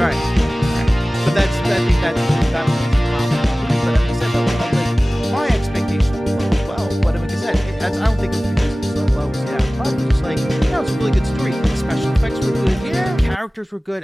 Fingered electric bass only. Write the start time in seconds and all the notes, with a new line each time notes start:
0.11 A#1
0.24 A#1
0.37 D#2
0.62 A#1
0.75 A#1
0.88 A#1
1.13 A#2
1.39 A#1
1.65 A#2
1.77 A#2
1.89 A#1
2.16 A#2
2.29 A#2
2.42 A#1
2.67 A#2
2.80 A#2
2.93 A#1
3.19 A#2
3.44 A#1
3.70 A#2
3.83 A#2
3.95 A#1
4.21 A#2
4.34 A#2
4.47 A#1
4.72 A#2
4.85 A#2
4.98 G1
5.24 G2
5.50 G1
5.75 G2
5.88 G2
6.00 G1
6.26 G2
6.39 G2
6.52 G1
6.77 G2
6.90 G2
7.03 G1
7.29 G2
7.54 G1
7.80 G2
7.93 G2
8.06 G1
8.31 G2
8.44 G2
8.57 G1
8.83 G2
8.95 G2
9.08 C2
9.34 C3
9.59 C2
9.85 C3
9.98 C3
10.10 C2
10.36 C3
10.49 C3
10.62 C2
10.87 C3
11.00 C3
11.13 C2
11.39 C3
11.64 C2
11.90 C3
12.03 C3
12.16 C2
12.42 C3
12.54 C3
12.67 C2
12.93 C3
13.06 C3
13.19 D#2